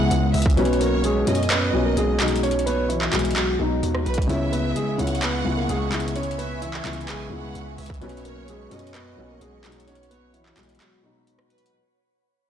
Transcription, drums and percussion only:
0.11 closed hi-hat
0.34 closed hi-hat, open hi-hat
0.42 kick, closed hi-hat
0.50 closed hi-hat
0.57 closed hi-hat
0.65 closed hi-hat
0.73 closed hi-hat
0.81 closed hi-hat
1.04 closed hi-hat
1.27 closed hi-hat
1.35 closed hi-hat
1.43 closed hi-hat
1.50 cross-stick, clap, closed hi-hat
1.97 closed hi-hat
2.20 clap, closed hi-hat
2.28 closed hi-hat
2.36 closed hi-hat
2.43 closed hi-hat
2.51 closed hi-hat
2.59 closed hi-hat
2.67 closed hi-hat
2.90 closed hi-hat
3.02 clap
3.13 clap, closed hi-hat
3.19 closed hi-hat
3.25 closed hi-hat
3.31 closed hi-hat
3.36 clap, closed hi-hat
3.83 closed hi-hat
3.95 cross-stick
4.06 closed hi-hat
4.14 kick, closed hi-hat
4.22 closed hi-hat
4.29 closed hi-hat
4.53 closed hi-hat
4.76 closed hi-hat
4.99 closed hi-hat
5.07 closed hi-hat
5.15 closed hi-hat
5.22 cross-stick, clap, closed hi-hat
5.69 closed hi-hat
5.92 clap, closed hi-hat
6.00 closed hi-hat
6.08 closed hi-hat
6.16 closed hi-hat
6.23 closed hi-hat
6.31 closed hi-hat
6.39 closed hi-hat
6.62 closed hi-hat
6.74 clap
6.85 clap, closed hi-hat
6.93 closed hi-hat
7.01 closed hi-hat
7.08 cross-stick, clap, closed hi-hat
7.55 closed hi-hat
7.78 closed hi-hat, open hi-hat
7.86 kick, closed hi-hat
7.94 closed hi-hat
8.02 closed hi-hat
8.09 closed hi-hat
8.17 closed hi-hat
8.25 closed hi-hat
8.48 closed hi-hat
8.71 closed hi-hat
8.79 closed hi-hat
8.87 closed hi-hat
8.94 cross-stick, clap, closed hi-hat
9.41 closed hi-hat
9.64 clap, closed hi-hat
9.72 closed hi-hat
9.80 closed hi-hat
9.88 closed hi-hat
9.95 closed hi-hat
10.03 closed hi-hat
10.11 closed hi-hat
10.34 closed hi-hat
10.46 clap
10.57 clap, closed hi-hat
10.63 closed hi-hat
10.69 closed hi-hat
10.75 closed hi-hat
10.80 clap, closed hi-hat
11.27 closed hi-hat
11.39 cross-stick
11.50 closed hi-hat
11.58 closed hi-hat
11.66 closed hi-hat

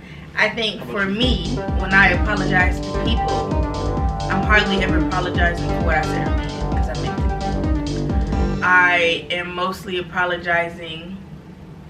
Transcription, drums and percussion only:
1.22 kick, closed hi-hat
1.34 closed hi-hat
1.45 open hi-hat
1.57 closed hi-hat
1.68 kick, closed hi-hat
1.80 closed hi-hat
1.91 open hi-hat
2.02 closed hi-hat
2.14 kick, closed hi-hat
2.25 closed hi-hat
2.37 open hi-hat
2.48 closed hi-hat
2.60 kick, closed hi-hat
2.71 closed hi-hat
2.77 closed hi-hat
2.83 open hi-hat
2.94 closed hi-hat
3.05 kick, closed hi-hat
3.17 closed hi-hat
3.28 open hi-hat
3.40 closed hi-hat
3.51 kick, closed hi-hat
3.63 closed hi-hat
3.74 open hi-hat
3.86 closed hi-hat
3.97 kick, closed hi-hat
4.09 closed hi-hat
4.20 open hi-hat
4.32 closed hi-hat
4.43 kick, closed hi-hat
4.55 closed hi-hat
4.60 closed hi-hat
4.66 open hi-hat
4.77 closed hi-hat
4.89 kick, closed hi-hat
5.00 closed hi-hat
5.12 open hi-hat
5.23 closed hi-hat
5.34 kick, closed hi-hat
5.46 closed hi-hat
5.57 open hi-hat
5.69 closed hi-hat
5.80 kick, closed hi-hat
5.92 closed hi-hat
6.03 open hi-hat
6.15 closed hi-hat
6.26 kick, closed hi-hat
6.38 closed hi-hat
6.43 closed hi-hat
6.49 open hi-hat
6.61 closed hi-hat
6.72 kick, closed hi-hat
6.83 closed hi-hat
6.95 open hi-hat
7.06 closed hi-hat
7.18 kick, closed hi-hat
7.29 closed hi-hat
7.41 open hi-hat
7.52 closed hi-hat
7.64 kick, closed hi-hat
7.75 closed hi-hat
7.86 open hi-hat
7.98 closed hi-hat
8.09 kick, closed hi-hat
8.21 closed hi-hat
8.27 closed hi-hat
8.32 kick, crash

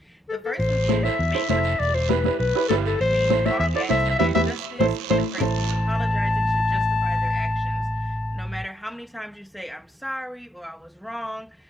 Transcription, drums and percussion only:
0.60 long guiro
0.89 high conga, short guiro
1.05 short guiro
1.20 long guiro
1.50 high conga, short guiro
1.65 short guiro
1.80 long guiro
2.10 high conga, short guiro
2.24 high conga, short guiro
2.40 long guiro
2.70 high conga, short guiro
2.85 short guiro
3.01 long guiro
3.31 high conga, short guiro
3.46 high conga, short guiro
3.61 long guiro
3.90 high conga, short guiro
4.05 short guiro
4.20 high conga, long guiro
4.35 high conga, long guiro
4.81 high conga, long guiro
5.11 high conga, long guiro
5.41 low conga, long guiro

